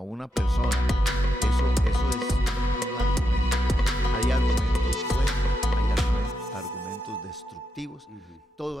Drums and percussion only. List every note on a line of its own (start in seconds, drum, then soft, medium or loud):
0.37 kick loud
0.37 closed hi-hat medium
0.64 cross-stick medium
0.72 clap medium
0.72 closed hi-hat medium
0.89 kick loud
0.89 cross-stick medium
0.89 closed hi-hat soft
1.07 clap loud
1.07 closed hi-hat medium
1.24 cross-stick medium
1.42 closed hi-hat medium
1.59 cross-stick medium
1.77 kick loud
1.77 closed hi-hat medium
1.87 cross-stick medium
2.12 closed hi-hat medium
2.22 cross-stick medium
2.29 kick medium
2.29 closed hi-hat soft
2.47 clap loud
2.47 closed hi-hat medium
2.57 cross-stick medium
2.82 cross-stick medium
2.82 closed hi-hat medium
3.17 kick loud
3.17 cross-stick medium
3.17 closed hi-hat medium
3.52 cross-stick soft
3.52 clap medium
3.52 closed hi-hat medium
3.70 kick loud
3.70 closed hi-hat soft
3.79 cross-stick medium
3.87 clap loud
3.87 closed hi-hat medium
4.15 cross-stick medium
4.23 closed hi-hat medium
4.50 cross-stick soft
4.57 kick loud
4.57 closed hi-hat medium
4.75 cross-stick medium
4.75 closed hi-hat soft
4.93 closed hi-hat medium
5.10 kick medium
5.10 cross-stick soft
5.10 closed hi-hat soft
5.28 clap loud
5.28 closed hi-hat medium
5.45 cross-stick medium
5.63 closed hi-hat medium
5.72 cross-stick medium
5.98 kick loud
5.98 clap medium